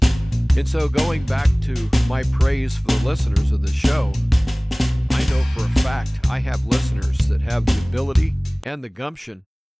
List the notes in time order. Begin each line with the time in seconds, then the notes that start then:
0.02 G#1, kick, snare, closed hi-hat
0.32 A#1, closed hi-hat
0.50 C2, kick, closed hi-hat
0.80 closed hi-hat
0.97 F#1, snare, closed hi-hat
1.27 G1, closed hi-hat
1.37 snare
1.45 G#1, kick, closed hi-hat
1.76 snare, closed hi-hat
1.93 A#1, kick, snare, closed hi-hat
2.23 C2, closed hi-hat
2.41 G#1, kick, closed hi-hat
2.71 closed hi-hat
2.89 B1, snare, closed hi-hat
3.19 C2, closed hi-hat
3.36 C#2, kick, closed hi-hat
3.67 closed hi-hat
3.84 C2, kick, snare, closed hi-hat
4.14 A#1, closed hi-hat
4.32 G#1, kick, snare
4.47 snare
4.71 snare
4.79 B1, snare
5.10 C2, snare
5.19 snare
5.28 C#2, kick, crash
5.57 A#1, closed hi-hat
5.76 G#1, kick, snare, closed hi-hat
6.06 closed hi-hat
6.24 C2, kick, closed hi-hat
6.54 closed hi-hat
6.71 B1, snare, closed hi-hat
7.02 C2, closed hi-hat
7.19 C#2, kick, closed hi-hat
7.50 A#1, closed hi-hat
7.67 F1, kick, snare, closed hi-hat
7.97 closed hi-hat
8.15 F#1, kick, closed hi-hat
8.45 closed hi-hat